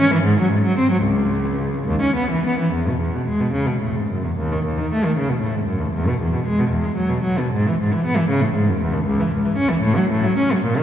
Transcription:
cello
0.00 C#4
0.14 E3
0.23 G#2
0.40 F#3
0.53 G#2
0.66 F#3
0.78 C4
0.91 F#3
1.04 C#2
1.88 D#2
2.02 C#4
2.16 B3
2.31 E3
2.46 B3
2.60 E3
2.73 E2
2.89 B2
3.00 E2
3.15 B2
3.28 G#3
3.40 B2
3.53 C#3
3.67 B2
3.82 A2
3.96 G#2
4.09 F#2
4.24 E2
4.38 D#2
4.52 D#3
4.65 D#2
4.78 D#3
4.93 A3
5.05 D#3
5.17 C#3
5.29 B2
5.41 A2
5.55 G#2
5.67 F#2
5.80 D#2
5.94 E2
6.08 B2
6.21 E2
6.33 B2
6.46 G#3
6.59 B2
6.70 E2
6.84 G#3
6.96 F#3
7.09 B2
7.23 F#3
7.39 B2
7.53 G#2
7.68 E3
7.81 G#2
7.93 E3
8.06 B3
8.17 E3
8.30 C#3
8.41 A2
8.54 G#2
8.69 F#2
8.81 E2
8.93 D#2
9.05 C#2
9.21 E3
9.34 C#2
9.45 E3
9.57 C#4
9.70 E3
9.82 A2
9.97 F#3
10.11 A2
10.25 F#3
10.38 C#4
10.53 F#3
10.64 A#2
10.78 D#3

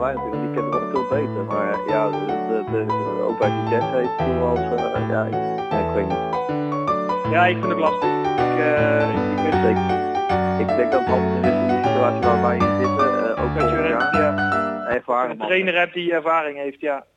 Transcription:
grand piano
Already playing: C#2 C#3
0.17 B4 F#5 B5
0.33 D3
0.57 C#5 C#6
0.72 F#3 A3 D4 D5 D6
0.95 B4 B5
1.11 A2
1.51 F#3 A3 D4 C#5 C#6
1.74 B4 B5
1.88 D3 A4 A5
2.13 G4 G5
2.29 F#3 A3 D4 F#4 F#5
2.67 A2
2.89 B4 B5
3.05 F#3 A3 D4
3.29 A4 A5
3.42 A2 G4 G5
3.67 A4 A5
3.81 E3 A3 C#4 G4 G5
4.04 A4 A5
4.19 E2 G4 E5 G5
4.56 E3 A3 C#4 F#4 F#5
4.78 G4 G5
4.95 A2
5.32 E3 A3 C#4 F#4 F#5
5.58 G4 G5
5.71 E2 A4 E5 A5
6.10 E3 A3 C#4 G4 G5
6.33 B4 F#5 B5
6.49 D3
6.72 C#5 C#6
6.87 F#3 A3 D4 D5 D6
7.09 B4 B5
7.25 A2
7.63 F#3 A3 D4 C#5 C#6
7.86 B4 B5
8.02 D3 F#4 A4 A5
8.25 G4 G5
8.38 B2 D4 F#4 F#5
8.77 A2 C#4
9.00 A4 A5
9.14 G2 B3
9.38 G4 G5
9.52 F#2 F#4 F#5
9.76 G4 G5
9.89 A3 D4 F#4 F#5
10.15 G4 G5
10.29 F#2 F#4 D5 F#5
10.69 A3 D4 E4 E5
10.92 F#4 F#5
11.07 F#2 A3
11.44 G2 B3 E4 E5
11.69 F#4 F#5
11.84 A2 C#4 G4 G5
12.22 F#2 A3 F#4 F#5
12.60 G2 D5 D6
12.84 C#5 C#6
12.99 G3 B3 D4 D5 D6
13.37 D2
13.60 E5 E6
13.76 G3 B3 D4
14.00 F#5 F#6
14.14 G2 E5 E6
14.38 F#5 F#6
14.52 G3 A#3 D4 E5 E6
14.91 D2

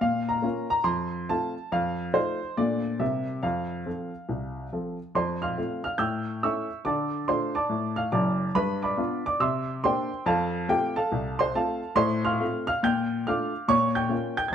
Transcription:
upright piano
0.01 A#2 F5
0.29 A#5
0.42 A#3 C#4 F4
0.70 A#5
0.84 F2 C6
1.29 A3 C4 F4 A5
1.72 F2 F5
2.14 A3 D#4 F4 C5
2.57 A#2 A3 D4 F4 D5
2.99 C3 G3 C4 A#4 E5
3.43 F2 F5
3.86 F3 C4 A4
4.29 C2
4.73 F3 C4 A4
5.15 F2 C5 C6
5.42 F5 C6 F6
5.57 A3 C4 F4
5.84 F5 F6
5.98 A2 G5 E6 G6
6.43 A3 C#4 E4 E5 C#6 E6
6.85 D3 D5 A5 D6
7.28 A3 D4 F4 C5 C6
7.55 D5 A5 D6
7.69 A2
7.96 F5 F6
8.12 F#1 F#2 D5 A5 D6
8.55 G2 B4 B5
8.83 D5 B5 D6
8.97 B3 D4 F4
9.26 D5 D6
9.40 C3 E5 C6 E6
9.84 A#3 D4 G4 C5 G5 C6
10.26 F2 A4 F5 A5
10.68 A3 C4 F4 G4 G5
10.96 A4 F5 A5
11.12 C2
11.39 C5 C6
11.55 A3 C4 F4 A4 F5 A5
11.95 A2 C5 C6
12.25 F5 C6 F6
12.40 A3 C4 F4
12.67 F5 F6
12.83 A#2 G5 G6
13.27 A3 D4 F4 F5 D6 F6
13.68 A#2 C#5 C#6
13.95 G5 G6
14.09 A#3 C#4 F4
14.37 G5 G6
14.48 G#6

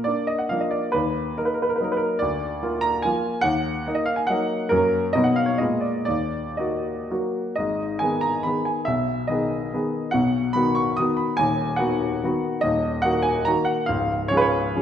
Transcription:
grand piano
0.04 A#3 D4 D5
0.27 D#5
0.38 F#5
0.49 F3 A#3 D4 F5
0.60 D#5
0.71 D5
0.92 D#2 B4
1.38 A#3 D#4 A#4
1.45 B4
1.54 A#4
1.62 B4
1.69 A#4
1.76 B4
1.80 F#3 A#3 D#4 A#4
1.92 B4
1.97 A#4
2.19 D2 D5
2.63 A#3 F4
2.81 A#5
3.02 F3 A#3 F4 G#5
3.41 D#2 F#5
3.87 A#3 D#4
3.95 D#5
4.06 F5
4.16 G#5
4.27 F#3 A#3 D#4 F#5
4.69 F#2 F#3 A#3 C#4 A#4
5.13 B2 F#3 B3 D#4 D#5
5.24 F#5
5.36 F5
5.46 C#5
5.58 A#2 G#3 B3 F4 D#5
5.81 D5
6.05 D#2 D5
6.57 A#3 F#4 D#5
7.11 F#3 A#3 F#4
7.56 G#1 G#2 D#5
7.99 D#3 B3 G#4 G#5
8.21 A#5
8.43 D#3 B3 G#4 B5
8.65 G#5
8.85 B1 B2 E5
9.27 D#3 B3 G#4 D#5
9.74 D#3 B3 G#4
10.11 B1 B2 F#5
10.53 D#3 B3 F#4 B5
10.75 C#6
10.97 D#3 B3 F#4 D#6
11.17 B5
11.37 D#1 D#2 G#5
11.76 D#3 B3 F#4 F#5
12.23 D#3 B3 F#4
12.61 D#1 D#2 D#5
13.02 D#3 A#3 F#4 F#5
13.22 G#5
13.45 D#3 A#3 F#4 A#5
13.65 F#5
13.86 C#1 C#2 F5
14.28 F3 C#4 G#4 C#5
14.37 B4
14.41 C#5
14.75 F3 C#4 G#4

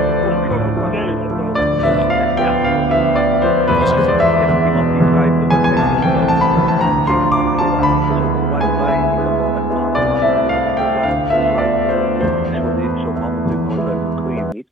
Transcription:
grand piano
Already playing: D2 F3 A3 B4 C5 D5
0.23 F3 A3
0.50 A2
0.77 F3 A3
1.31 F3 A3
1.55 D2 D5
1.83 F3 B3 E5
2.10 F5
2.37 F3 B3 G5
2.64 D2 F5
2.91 F3 B3 E5
3.16 D5
3.42 F3 B3 C5
3.68 E2 B4
3.81 C5
3.97 E3 G#3 B3
4.08 D5
4.20 E5
4.49 E3 G#3 B3
4.75 B2
5.00 E3 G#3 B3
5.50 E3 G#3 B3 G#5
5.64 G#5
5.77 C2 A5
6.02 E3 A3 C4 G5
6.28 A5
6.41 B5
6.57 E3 A3 C4
6.68 A5
6.81 D2 A#5
7.07 F3 D4 F4 C6
7.32 D6
7.59 F3 D4 F4 A5
7.78 D2
7.83 B5
8.10 G#3 B3 E4
8.61 G#3 B3 E4 G#5
8.88 D2 E5
9.18 G#3 B3 E4
9.70 G#3 B3 E4
9.95 C2 D5
10.22 A3 C4 E4 E5
10.49 F5
10.77 A3 C4 E4 G5
11.03 D2 F5
11.30 A3 B3 F4 E5
11.58 D5
11.89 A3 B3 F4 C5
12.21 E2 C5
12.54 A3 B3 E4
12.83 B4
13.16 A3 B3 E4
13.46 E2
13.77 G#3 B3 E4
14.36 G#3 B3 E4

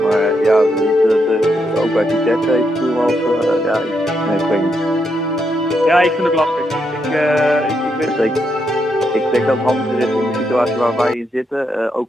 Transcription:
twelve-string acoustic guitar
Already playing: D3 A3 C4 G4 A4
0.11 A3
0.44 A4
0.77 G4
1.10 C4
1.43 E3
1.76 D4
2.09 E4
2.42 D4
2.75 E4
3.08 B4
3.42 E4
3.74 D4
4.07 E3
4.39 D4
4.73 E4
5.05 D4
5.38 E4
5.70 B4
6.04 E4
6.37 D4
6.70 D3
7.04 C4
7.37 G4
7.69 C4
8.02 G4
8.35 A4
8.67 G4
9.01 C4
9.34 A2
9.68 C4
10.01 E4
10.34 C4
10.66 E4
10.99 A4

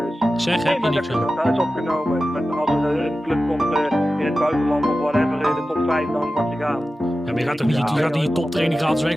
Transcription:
upright piano
Already playing: A#5
0.21 A#1 A#2 D5 F5 A#5
0.52 F3 A#3 D4 A5
0.68 A#5
0.83 F2 F3 C6
1.14 F3 A#3 D4 D6
1.29 A#5
1.44 C2 C3 D#5 F5 A5
1.60 A#5
1.75 F3 A3 D#4
1.90 C6
2.06 F2 F3
2.21 D6
2.37 F3 A3 D#4
2.52 C6
2.67 D2 D3 D5 F5 A#5
2.99 F3 A#3 D4
3.30 D2 D3
3.60 F3 A#3 D4 D6
3.76 A#5
3.91 G1 G2 B4 D5 G5
4.22 F3 B3 D4
4.36 D6
4.52 D2 D3
4.83 F3 B3 D4 C6
5.14 C2 C3 D#5 G5 C6
5.44 D#3 C4 D#4 A5 C6 D#6
5.75 F2 F3
5.91 C6
6.07 D#3 A3 F4
6.22 C6
6.37 A#1 A#2 D5 F5 A#5
6.68 D3 A#3 F4
7.00 F2 F3
7.31 D3 A#3 F4
7.63 A#1 A#2
7.94 D3 A#3 F4
8.25 F2 F3
8.56 D3 A#3 F4 A#4 D5
8.73 D5 F5
8.88 D#2 D#3 C5 D#5

